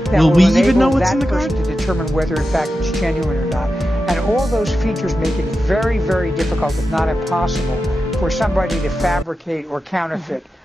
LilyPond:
<<
  \new Staff \with { instrumentName = "Soft synth lead" } { \time 4/4 \key a \phrygian \tempo 4 = 104 c''4. c''4 a'4 r8 | bes'4 bes'4 d''8 d''4. | a'4 bes'8 a'8 a'8 a'4 r8 | a'4 a'4 c''8 d''4. | }
  \new Staff \with { instrumentName = "Grand piano" } { \time 4/4 \key a \phrygian <c' e' a'>1 | <d' g' bes'>1 | <cis' e' a'>1 | <c' f' a'>2.~ <c' f' a'>8 <d' f' a'>8 | }
  \new Staff \with { instrumentName = "String machine" } { \time 4/4 \key a \phrygian << { <c e'>1 | <f g'>1 | <cis e'>1 | <c f'>2.~ <c f'>8 <d e''>8 | } \\ { a1 | bes1 | a1~ | a2.~ a8 f8 | } >> }
  \new Staff \with { instrumentName = "Analog synth bass" } { \clef bass \time 4/4 \key a \phrygian a,,8 a,,8 a,,8 a,8 a,,8 a,,8 a,,8 f,,8 | g,,8 r16 g,,16 g,,8 g,,8 g,,8 a,,8 g,,8 g,,8 | a,,8 r16 a,,16 a,,8 a,,8 a,,8 bes,,8 a,,8 a,,8 | f,,8 r16 f,,16 f,,8 f,,8 f,,8 g,,8 f,,8 f,,8 | }
  \new DrumStaff \with { instrumentName = "Drums" } \drummode { \time 4/4 <hh bd>8 hh16 hh16 <hh sn>8 <hh bd>16 hh16 <hh bd>8 <hh bd>16 hh16 <hh sn>8 hh16 hh16 | <cymc hh bd>8 hh8 <hh sn>8 <hh bd>8 <hh bd>8 <hh bd>8 <hc hh sn>8 hho8 | <hh bd>8 hh8 <hh sn>8 <hh bd>8 <hh bd>8 <hh bd>8 <hc hh sn>8 hho8 | <hh bd>8 hh8 <hh sn>8 <hh bd>8 <hh bd>8 <hh bd>8 <hc hh sn>8 hho8 | }
>>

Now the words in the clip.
that Will we even enable know what's that in the person card? to determine whether in fact it's genuine or not. And all those features make it very, very difficult, if not impossible, for somebody to fabricate or counterfeit